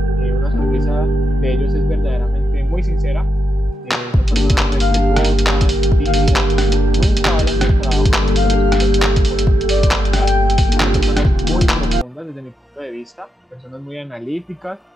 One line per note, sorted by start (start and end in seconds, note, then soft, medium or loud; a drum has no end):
0.00 3.69 G1 medium
0.00 3.65 D3 medium
0.00 3.65 G3 medium
0.00 0.52 A#3 medium
0.00 3.65 A#3 medium
0.00 0.56 D4 medium
0.00 0.58 G4 medium
0.00 3.65 G4 medium
0.00 3.69 G4 medium
0.00 3.65 A#4 medium
0.53 3.67 A#3 medium
0.57 3.69 D4 medium
0.61 3.71 G4 medium
3.91 clap medium
4.14 11.23 G1 medium
4.14 11.21 D3 medium
4.14 11.21 G3 medium
4.14 12.01 A#3 medium
4.14 12.01 G4 medium
4.14 11.21 G4 medium
4.14 7.66 A#4 medium
4.14 kick loud
4.28 closed hi-hat soft
4.32 4.89 A#3 medium
4.32 4.91 D4 medium
4.36 4.93 G4 medium
4.36 open hi-hat medium
4.50 kick loud
4.50 closed hi-hat medium
4.58 clap loud
4.72 closed hi-hat soft
4.80 5.25 F5 medium
4.80 open hi-hat medium
4.90 6.08 A#3 medium
4.90 6.12 D4 medium
4.90 closed hi-hat medium
4.98 6.14 G4 medium
5.16 cross-stick medium
5.16 closed hi-hat soft
5.25 open hi-hat medium
5.39 closed hi-hat medium
5.47 clap loud
5.61 kick loud
5.61 closed hi-hat soft
5.69 open hi-hat medium
5.83 closed hi-hat medium
5.92 kick loud
6.06 6.66 A#3 medium
6.06 6.11 F5 medium
6.06 closed hi-hat soft
6.13 6.69 D4 medium
6.13 6.71 G4 medium
6.13 6.23 F5 medium
6.13 open hi-hat medium
6.28 kick loud
6.28 closed hi-hat medium
6.36 clap loud
6.50 closed hi-hat soft
6.58 cross-stick medium
6.58 open hi-hat medium
6.68 7.86 A#3 medium
6.68 7.89 D4 medium
6.72 7.91 G4 medium
6.72 closed hi-hat medium
6.94 closed hi-hat soft
7.03 kick loud
7.03 open hi-hat medium
7.17 closed hi-hat medium
7.25 cross-stick medium
7.25 clap loud
7.39 kick medium
7.39 closed hi-hat soft
7.47 open hi-hat medium
7.61 cross-stick medium
7.61 closed hi-hat medium
7.69 11.21 A4 medium
7.69 kick loud
7.83 closed hi-hat soft
7.88 8.44 A#3 medium
7.88 8.46 D4 medium
7.88 open hi-hat medium
7.96 8.49 G4 medium
8.05 kick loud
8.05 closed hi-hat medium
8.14 clap loud
8.28 closed hi-hat soft
8.36 8.80 F5 loud
8.36 open hi-hat medium
8.46 9.65 A#3 medium
8.50 9.67 D4 medium
8.50 9.69 G4 medium
8.50 closed hi-hat medium
8.72 cross-stick medium
8.72 closed hi-hat soft
8.80 open hi-hat medium
8.94 closed hi-hat medium
9.02 clap loud
9.16 kick loud
9.16 closed hi-hat soft
9.25 open hi-hat medium
9.39 closed hi-hat medium
9.47 kick loud
9.61 closed hi-hat soft
9.69 9.93 D5 loud
9.69 open hi-hat medium
9.83 kick loud
9.83 closed hi-hat medium
9.91 clap loud
10.05 closed hi-hat soft
10.13 10.77 G5 loud
10.13 cross-stick medium
10.13 open hi-hat medium
10.27 closed hi-hat medium
10.50 closed hi-hat soft
10.58 kick loud
10.58 open hi-hat medium
10.68 11.22 A#3 medium
10.72 11.24 D4 medium
10.72 11.26 F4 medium
10.72 closed hi-hat medium
10.80 cross-stick medium
10.80 clap loud
10.94 kick medium
10.94 closed hi-hat soft
11.03 open hi-hat medium
11.17 cross-stick medium
11.17 closed hi-hat medium
11.24 12.01 D#1 medium
11.24 12.01 D#3 medium
11.24 12.01 F3 medium
11.24 12.01 F4 medium
11.24 12.01 A#4 medium
11.24 kick loud
11.39 closed hi-hat soft
11.43 12.00 A#3 medium
11.43 open hi-hat medium
11.47 12.01 D#4 medium
11.47 12.01 F4 medium
11.61 kick loud
11.61 closed hi-hat medium
11.69 clap loud
11.83 closed hi-hat soft
11.91 12.01 F5 loud
11.91 open hi-hat medium